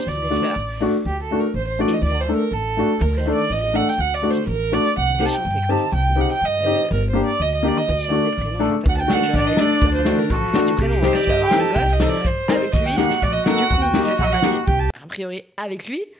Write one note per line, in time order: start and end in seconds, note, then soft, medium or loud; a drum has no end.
0.07 0.36 D2 medium
0.07 0.81 D5 medium
0.30 0.43 A3 medium
0.30 0.43 D4 medium
0.30 0.43 F#4 medium
0.56 0.85 A1 medium
0.80 0.93 A3 medium
0.80 0.93 D4 medium
0.80 0.93 F#4 medium
1.05 1.34 D2 medium
1.05 1.21 G4 medium
1.23 1.42 A4 medium
1.31 1.42 A3 medium
1.31 1.43 D4 medium
1.31 1.43 F#4 medium
1.40 1.55 A#4 medium
1.54 1.83 A1 medium
1.54 1.66 C5 medium
1.68 1.82 C5 medium
1.79 1.91 A3 medium
1.79 1.91 D4 medium
1.79 1.91 F#4 medium
1.79 1.95 D5 medium
1.93 2.04 D#5 medium
2.02 2.31 D2 medium
2.02 2.22 D5 medium
2.21 2.36 C5 medium
2.29 2.40 A3 medium
2.29 2.40 D4 soft
2.29 2.40 A4 medium
2.36 2.54 A#4 medium
2.51 2.81 A1 medium
2.51 3.03 A4 medium
2.77 2.89 A3 medium
2.77 2.89 D4 medium
2.77 2.90 F#4 medium
3.01 3.30 D2 loud
3.01 3.19 A#4 medium
3.17 3.33 C5 medium
3.25 3.37 A3 medium
3.25 3.38 D4 medium
3.25 3.38 A4 medium
3.35 3.54 D5 medium
3.50 3.79 A1 medium
3.50 3.62 D#5 medium
3.63 3.77 D#5 medium
3.74 3.86 A3 medium
3.74 3.86 D4 medium
3.74 3.87 A4 medium
3.74 3.90 F#5 medium
3.89 4.02 G5 medium
3.98 4.28 D2 medium
3.98 4.16 F#5 medium
4.14 4.32 D5 medium
4.22 4.35 A3 medium
4.22 4.35 D4 soft
4.22 4.35 F#4 medium
4.31 4.47 C5 medium
4.47 4.76 A1 medium
4.47 4.75 A#4 medium
4.72 4.84 A3 medium
4.72 4.84 D4 medium
4.72 4.84 F#4 medium
4.72 4.97 D5 loud
4.97 5.26 C2 medium
4.97 5.27 F#5 medium
5.19 5.32 C4 medium
5.19 5.32 D#4 soft
5.19 5.33 G4 medium
5.26 5.35 A5 medium
5.33 5.71 G5 medium
5.45 5.74 G2 medium
5.69 5.81 C4 medium
5.69 5.82 D#4 medium
5.69 5.82 G4 medium
5.69 5.94 A5 medium
5.92 6.22 C2 medium
5.92 6.22 G5 medium
6.16 6.29 C4 medium
6.16 6.29 D#4 medium
6.16 6.30 G4 medium
6.21 6.32 F#5 medium
6.32 6.47 G5 medium
6.41 6.71 G2 medium
6.41 6.93 D#5 medium
6.65 6.78 C4 medium
6.65 6.79 D#4 medium
6.65 6.79 G4 medium
6.91 7.20 G1 medium
6.91 7.08 A#4 medium
7.10 7.27 A#3 medium
7.10 7.24 C5 medium
7.15 7.27 D4 medium
7.15 7.28 G4 medium
7.26 7.44 D5 medium
7.40 7.69 D2 medium
7.40 7.53 D#5 medium
7.55 7.70 D#5 medium
7.63 7.76 A#3 medium
7.63 7.76 D4 medium
7.63 7.77 G4 medium
7.68 7.79 D5 medium
7.78 7.92 D#5 medium
7.88 8.18 D2 loud
7.88 8.63 D5 medium
8.10 8.24 A3 medium
8.10 8.24 D4 medium
8.10 8.24 F#4 medium
8.38 8.67 A1 medium
8.59 8.73 A3 medium
8.59 8.73 D4 medium
8.59 8.73 A4 medium
8.85 9.15 D2 loud
8.85 10.32 D4 medium
8.85 8.96 F#5 medium
8.85 kick medium
8.96 9.14 G5 medium
8.96 9.02 A5 medium
9.07 9.21 A3 medium
9.07 9.21 D4 soft
9.07 9.21 F#4 medium
9.07 snare medium
9.13 9.36 F#5 medium
9.22 snare soft
9.33 9.48 A1 medium
9.33 9.48 D5 medium
9.33 kick medium
9.47 9.62 D#5 medium
9.55 9.69 A3 medium
9.55 9.70 D4 medium
9.55 9.70 A4 medium
9.55 snare medium
9.60 9.94 D5 loud
9.81 10.11 D2 loud
9.81 kick medium
9.93 10.20 C5 medium
9.93 snare soft
10.05 10.19 A3 medium
10.05 10.19 D4 medium
10.05 10.19 F#4 medium
10.05 snare medium
10.18 10.33 A#4 medium
10.30 10.45 A1 medium
10.30 10.80 F#4 medium
10.30 10.68 A4 medium
10.30 kick medium
10.30 snare soft
10.54 10.67 A3 medium
10.54 10.67 D4 medium
10.54 10.67 F#4 medium
10.54 snare medium
10.66 snare soft
10.78 11.08 C2 medium
10.78 12.46 G4 loud
10.78 kick medium
10.91 snare soft
11.02 11.15 C4 medium
11.02 11.16 D#4 medium
11.02 11.16 G4 medium
11.02 11.16 C5 medium
11.02 snare medium
11.14 11.31 D5 medium
11.14 snare medium
11.27 11.42 G2 medium
11.27 11.44 D#5 loud
11.27 kick medium
11.44 11.61 G5 medium
11.51 11.64 C4 medium
11.51 11.65 D#4 medium
11.51 11.65 A4 medium
11.51 snare medium
11.60 11.75 A5 loud
11.60 snare soft
11.76 12.05 C2 medium
11.76 11.94 G5 medium
11.76 kick medium
11.88 snare soft
11.93 12.11 D#5 medium
12.00 12.12 C4 medium
12.00 12.13 D#4 medium
12.00 12.13 A4 medium
12.00 snare medium
12.09 12.28 D5 medium
12.25 12.39 G2 medium
12.25 12.74 C5 medium
12.25 kick medium
12.48 12.61 C4 medium
12.48 12.61 D#4 medium
12.48 12.62 A#4 medium
12.48 snare medium
12.72 13.03 D#2 loud
12.72 14.63 F#4 medium
12.72 12.87 D#5 medium
12.72 kick medium
12.86 12.97 G5 medium
12.86 snare soft
12.96 13.10 A#3 medium
12.96 13.10 D#4 medium
12.96 13.10 G4 medium
12.96 13.24 F#5 medium
12.96 snare medium
13.10 snare medium
13.22 13.37 A#1 medium
13.22 13.34 D5 medium
13.22 kick medium
13.33 13.46 D#5 medium
13.46 13.59 A#3 medium
13.46 13.59 D#4 medium
13.46 13.59 A4 medium
13.46 13.83 F#5 loud
13.46 snare medium
13.71 14.00 D#2 medium
13.71 kick medium
13.82 14.04 G5 medium
13.94 14.06 A#3 medium
13.94 14.07 D#4 medium
13.94 14.07 G4 medium
13.94 snare medium
14.05 14.17 D#5 medium
14.19 14.33 A#1 medium
14.19 14.26 F#5 medium
14.19 kick medium
14.24 14.34 D#5 medium
14.32 14.55 F#5 medium
14.42 14.55 A#3 medium
14.42 14.55 D#4 medium
14.42 14.55 G4 medium
14.42 snare medium
14.66 14.90 C2 medium
14.66 14.90 G4 loud
14.66 14.81 G5 medium
14.66 kick medium
14.79 14.90 A5 medium